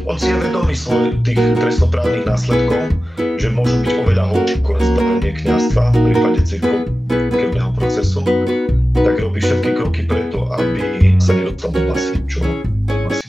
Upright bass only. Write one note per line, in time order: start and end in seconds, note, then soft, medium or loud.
0.00 0.36 C#2 medium
0.63 0.92 D#2 medium
1.12 1.51 A#1 medium
1.78 2.07 E2 medium
2.26 2.65 B1 medium
2.90 3.20 E2 medium
3.40 3.80 B1 medium
4.06 4.36 F#2 medium
4.55 4.95 C#2 medium
5.22 5.51 D#2 loud
5.70 6.10 A#1 medium
6.37 6.67 E2 medium
6.86 7.26 B1 medium
7.52 7.82 B1 medium
8.02 8.42 F#2 medium
8.69 8.99 B1 medium
9.19 9.59 F#2 medium
9.85 10.15 E2 medium
10.34 10.74 B1 medium
11.01 11.30 F#2 medium
11.50 11.89 C#2 medium
12.15 12.45 C#2 medium
12.64 13.04 G#1 medium